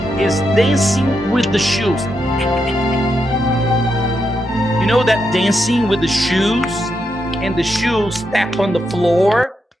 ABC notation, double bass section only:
X:1
M:4/4
L:1/8
Q:1/4=50
K:F
V:1 name="Double bass section" clef=bass
G,,,2 G,,,2 C,,2 B,,,2 | A,,,2 A,,,2 A,,,2 A,,,2 |]